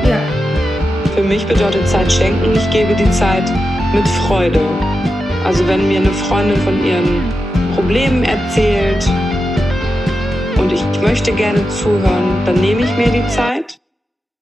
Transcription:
Already playing: tonewheel organ D4 G4 A4
0.03 upright bass D2, steel-string acoustic guitar D3 G3 D4 G4 A4, lead electric guitar D5, kick, ride
0.28 upright bass A2, lead electric guitar C5
0.53 upright bass D2, overdriven electric guitar D3, steel-string acoustic guitar G3 D4 G4 A4, ride
0.63 lead electric guitar B4
0.79 upright bass D2, overdriven electric guitar G3, steel-string acoustic guitar D4 G4 A4
1.04 upright bass D2, steel-string acoustic guitar G3 D4 G4 A4, snare, ride
1.31 upright bass E2
1.55 upright bass F1, steel-string acoustic guitar F3 A3 C4 F4 A4, tonewheel organ C4 F4 A4, lead electric guitar C5, kick, crash
1.82 upright bass F1
2.05 upright bass F1, steel-string acoustic guitar A3 C4 F4 A4, ride
2.30 upright bass F1, overdriven electric guitar C4 F4 A4
2.54 upright bass F1, steel-string acoustic guitar A3 C4 F4 A4, lead electric guitar E5, snare, ride
2.80 upright bass F1
3.04 upright bass F1, steel-string acoustic guitar F3 A3 C4 F4 A4, lead electric guitar F5, kick, ride
3.29 upright bass C2
3.54 upright bass F1, steel-string acoustic guitar A3 C4 F4 A4, lead electric guitar G5, ride
3.79 upright bass F1, overdriven electric guitar C4 F4 A4, lead electric guitar A5
4.04 upright bass F1, steel-string acoustic guitar A3 C4 F4 A4, snare, ride
4.29 upright bass A1
4.54 upright bass G1, steel-string acoustic guitar G3 B3 D4 G4 A4, overdriven electric guitar B4, kick, ride
4.80 upright bass G1, lead electric guitar A#5
4.94 lead electric guitar G5
5.03 upright bass G1, steel-string acoustic guitar B3 D4 G4 A4, lead electric guitar F5, snare, ride
5.20 lead electric guitar D5
5.29 upright bass F2, overdriven electric guitar G3 B3 B4, steel-string acoustic guitar D4 G4 A4, lead electric guitar A#4
5.46 lead electric guitar G4
5.53 upright bass G1, steel-string acoustic guitar B3 D4 G4 A4, lead electric guitar F4, snare, ride
5.70 lead electric guitar D4
5.78 upright bass G1, lead electric guitar D4, steel-string acoustic guitar D4 G4 A4
6.04 upright bass G1, steel-string acoustic guitar G3 B3 D4 G4 A4, overdriven electric guitar B4, kick, ride
6.29 upright bass G1
6.55 upright bass G1, steel-string acoustic guitar B3 D4 G4 A4, snare, ride
6.78 upright bass G1, overdriven electric guitar B3 B4, steel-string acoustic guitar D4 G4 A4
6.83 overdriven electric guitar G3
7.03 upright bass E1, steel-string acoustic guitar B3 D4 G4 A4, snare, ride
7.31 ride
7.54 upright bass F1, steel-string acoustic guitar F3 G3 C4 G4 A4, overdriven electric guitar A3 F4, kick, ride
7.82 upright bass F1
8.04 upright bass F1, steel-string acoustic guitar G3 C4 G4 A4, snare, ride
8.29 upright bass D2, overdriven electric guitar F3 A3 F4, steel-string acoustic guitar C4 G4 A4, lead electric guitar F5
8.56 upright bass F1, steel-string acoustic guitar G3 C4 G4 A4, snare, ride
8.81 upright bass F1, lead electric guitar D#5
9.06 upright bass F1, steel-string acoustic guitar F3 G3 C4 G4 A4, overdriven electric guitar A3 F4, lead electric guitar G5, kick, ride
9.31 upright bass F1, lead electric guitar F5
9.56 upright bass F1, steel-string acoustic guitar G3 C4 G4 A4, lead electric guitar D5, snare, ride
9.71 lead electric guitar C5
9.82 upright bass F1, overdriven electric guitar F3 A3 F4, steel-string acoustic guitar C4 G4 A4
10.06 upright bass F1, steel-string acoustic guitar G3 C4 G4 A4, lead electric guitar C5, snare, ride
10.32 ride
10.56 upright bass G1, steel-string acoustic guitar G3 B3 D4 G4 A4, tonewheel organ B3 G4 A4, overdriven electric guitar B4, kick, ride
10.81 upright bass G1
11.04 upright bass G1, steel-string acoustic guitar B3 D4 G4 A4, snare, ride
11.30 upright bass F2, overdriven electric guitar G3 B3 D4 B4
11.54 upright bass G1, steel-string acoustic guitar B3 D4 G4 A4, snare, ride
11.82 upright bass G1
12.05 upright bass G1, steel-string acoustic guitar G3 B3 D4 G4 A4, overdriven electric guitar B4, kick, ride
12.30 upright bass G1
12.55 upright bass G1, steel-string acoustic guitar B3 D4 G4 A4, snare, ride
12.80 upright bass G1, overdriven electric guitar G3 B3 D4 B4, lead electric guitar F5
13.04 upright bass G1, steel-string acoustic guitar B3 D4 G4 A4, snare, ride
13.31 ride
13.36 lead electric guitar D#5

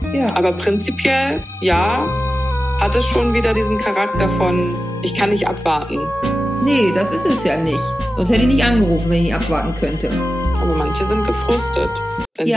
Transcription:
0.01 upright bass F2, hollow-body jazz guitar D#4, string section G5 D#6, brush sweep
1.05 brush sweep, snare, hi-hat pedal
1.37 upright bass G2
1.72 upright bass E2, hollow-body jazz guitar G#3
1.76 hollow-body jazz guitar D#4
1.81 muted trumpet C5
2.07 upright bass C2, brush sweep
2.52 muted trumpet B4
2.87 muted trumpet C5
3.11 brush sweep, snare, hi-hat pedal
3.23 muted trumpet G#4
3.56 muted trumpet C5
3.80 muted upright bass stroke, snare
4.13 upright bass A#1, hollow-body jazz guitar F3 G#3, string section A#4 G#5, brush sweep
4.19 hollow-body jazz guitar C#4
5.18 brush sweep, snare, hi-hat pedal
5.97 muted trumpet C#5
6.23 upright bass A1, hollow-body jazz guitar G3 B3 C#4, string section B4 G5, brush sweep, snare
6.68 muted trumpet B4
7.02 muted trumpet C#5
7.30 brush sweep, snare, hi-hat pedal
7.38 muted trumpet A4
7.64 upright bass B1
7.72 muted trumpet C#5
7.99 upright bass A1, snare
8.33 upright bass G#1, hollow-body jazz guitar F3, string section G#4 F5 C6, brush sweep, snare
8.39 hollow-body jazz guitar C4
8.44 hollow-body jazz guitar D#4
9.40 brush sweep, snare, hi-hat pedal
10.10 hollow-body jazz guitar F3 C4 D#4, snare
10.19 muted trumpet C5
10.44 upright bass C2, string section G5, brush sweep
10.54 muted trumpet G#4
11.50 brush sweep, snare, hi-hat pedal
11.59 muted trumpet A#4
11.84 upright bass G#1
12.18 upright bass F#1, snare

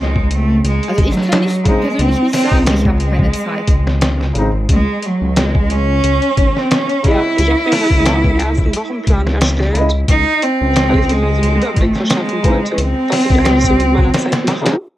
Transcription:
Already playing: detuned saw bass C#2
0.00 cello G#3
0.16 kick
0.31 cello A3, closed hi-hat
0.64 detuned saw bass C#2, cello G#3, closed hi-hat
0.83 closed hi-hat
0.98 detuned saw bass G#1, kick, closed hi-hat
1.12 cello F#3
1.17 snare
1.32 snare, closed hi-hat
1.50 closed hi-hat
1.64 felt piano C#3 G#3 C4, cello G#3, kick, closed hi-hat
1.69 felt piano D#4
1.99 detuned saw bass C#2, cello C4, closed hi-hat
2.33 cello C4, snare, open hi-hat
2.52 detuned saw bass C#2, kick
2.66 cello G#3, snare, closed hi-hat
2.85 kick
3.00 closed hi-hat
3.19 kick
3.33 closed hi-hat
3.67 detuned saw bass C#2, kick, closed hi-hat
3.87 snare
4.01 snare, closed hi-hat
4.21 snare
4.33 detuned saw bass G#1, felt piano C#3 G#3 C4, closed hi-hat
4.39 felt piano D#4
4.53 detuned saw bass G#1
4.69 detuned saw bass C#2, cello G#3, kick, closed hi-hat
5.02 cello F#3, closed hi-hat
5.22 detuned saw bass C#2
5.36 cello G#3, snare, closed hi-hat
5.55 kick
5.70 cello C#4, closed hi-hat
6.04 detuned saw bass C#2, closed hi-hat
6.22 closed hi-hat
6.37 detuned saw bass G#1, kick, closed hi-hat
6.57 cello C4, snare
6.71 cello C#4, snare, closed hi-hat
6.89 closed hi-hat
7.03 felt piano C#3 G#3 E4, cello E4, kick, closed hi-hat
7.08 felt piano D#5
7.38 detuned saw bass C#2, closed hi-hat
7.72 snare, open hi-hat
7.91 detuned saw bass C#2, kick
8.06 snare, closed hi-hat
8.24 kick
8.40 closed hi-hat
8.58 kick
8.73 closed hi-hat
9.07 detuned saw bass C#2, kick, closed hi-hat
9.27 snare
9.41 snare, closed hi-hat
9.60 snare
9.72 detuned saw bass C#2, felt piano C#3 G#3 E4, closed hi-hat
9.77 felt piano D#5
10.08 detuned saw bass C#2, cello D#4, kick, closed hi-hat
10.42 cello C4, closed hi-hat
10.61 detuned saw bass C#2
10.76 snare, closed hi-hat
10.94 kick
11.09 cello G#3, closed hi-hat
11.43 detuned saw bass C#2, closed hi-hat
11.62 closed hi-hat
11.76 detuned saw bass G#1, cello A3, kick, closed hi-hat
11.96 snare
12.10 cello G#3, snare, closed hi-hat
12.29 closed hi-hat
12.42 felt piano C#3 G#3 C4, kick, closed hi-hat
12.47 felt piano D#4
12.74 cello C#4
12.78 detuned saw bass C#2, cello C4, closed hi-hat
13.12 snare, open hi-hat
13.30 detuned saw bass C#2, kick
13.45 snare, closed hi-hat
13.64 kick
13.80 closed hi-hat
13.98 kick
14.14 snare, closed hi-hat
14.32 snare, closed hi-hat
14.47 snare, closed hi-hat
14.62 felt piano C#3 G#3
14.66 felt piano C4, snare, closed hi-hat
14.72 felt piano D#4

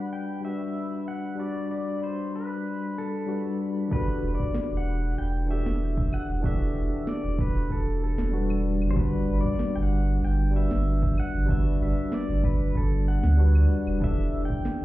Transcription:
Already playing: tine electric piano G3 D4 F#4 B4, pedal steel guitar F#5, synth texture B5
0.13 pedal steel guitar G5
0.40 tine electric piano G3 D4
0.45 tine electric piano F#4 B4, pedal steel guitar E5
0.76 cabasa
1.07 pedal steel guitar F#5, cabasa
1.35 tine electric piano G3 D4
1.39 tine electric piano F#4 D5, pedal steel guitar D5, cabasa
1.71 pedal steel guitar D5, cabasa
2.03 pedal steel guitar C5, cabasa
2.34 pedal steel guitar B4, cabasa
2.51 cabasa
2.66 cabasa
2.98 pedal steel guitar A4, cabasa
3.14 cabasa
3.26 tine electric piano G3 D4 F#4 B4, cabasa
3.60 cabasa
3.77 cabasa
3.88 tine electric piano E3 D4 F#4, kick
3.93 tine electric piano G4 A4, pedal steel guitar B4, cabasa
4.23 sub bass E1, cabasa
4.35 pedal steel guitar D5
4.40 kick, cabasa
4.54 snare
4.71 sub bass E1
4.77 pedal steel guitar F#5
4.87 cabasa
5.03 cabasa
5.18 sub bass E1, pedal steel guitar G5, cabasa
5.46 tine electric piano E3 D4 F#4, cabasa
5.51 tine electric piano G4 A4, pedal steel guitar E5
5.66 sub bass E1, snare
5.82 cabasa
5.97 kick
6.13 pedal steel guitar F#5, cabasa, claves
6.29 sub bass E1, cabasa
6.41 tine electric piano E3 D4 F#4, kick, cabasa
6.46 tine electric piano G4 A4, pedal steel guitar E5
6.75 sub bass E1, cabasa
6.93 cabasa
7.07 pedal steel guitar D5, snare, cabasa
7.24 sub bass E1
7.39 pedal steel guitar B4, kick, cabasa
7.56 cabasa
7.70 sub bass E1, pedal steel guitar A4, kick, cabasa
8.02 pedal steel guitar A4, cabasa
8.18 sub bass E1, snare
8.31 tine electric piano G3 D4 F#4 B4, cabasa
8.50 claves
8.65 cabasa
8.81 sub bass G1, cabasa, claves
8.91 tine electric piano G3, pedal steel guitar C5
8.95 tine electric piano D4 F#4, pedal steel guitar B4, kick, cabasa
9.00 tine electric piano B4
9.28 sub bass G1, cabasa
9.41 pedal steel guitar D5, kick, cabasa
9.59 snare
9.76 sub bass G1, pedal steel guitar G5
9.83 pedal steel guitar F#5
9.92 cabasa
10.08 cabasa
10.23 sub bass G1, pedal steel guitar G5, cabasa
10.51 tine electric piano G3 D4
10.55 tine electric piano F#4 B4, pedal steel guitar E5, cabasa
10.71 sub bass G1, snare
10.87 cabasa
11.03 kick
11.18 pedal steel guitar F#5, cabasa, claves
11.34 sub bass G1, cabasa
11.46 tine electric piano G3 D4, kick, cabasa
11.50 tine electric piano F#4 B4, pedal steel guitar E5
11.81 sub bass G1, pedal steel guitar E5, cabasa
11.98 cabasa
12.12 pedal steel guitar D5, snare
12.29 sub bass G1
12.44 pedal steel guitar B4, kick, cabasa
12.61 cabasa
12.75 sub bass G1, pedal steel guitar A4, kick, cabasa
13.08 pedal steel guitar F#5, cabasa
13.23 sub bass D2, snare, cabasa
13.37 tine electric piano G3 D4 F#4 B4, cabasa
13.55 claves
13.71 cabasa
13.87 sub bass E1, cabasa, claves
13.98 tine electric piano E3 D4 E4, kick
14.03 tine electric piano G4 A4, pedal steel guitar E5, cabasa
14.34 sub bass E1, cabasa
14.45 pedal steel guitar G5
14.50 kick, cabasa
14.65 snare

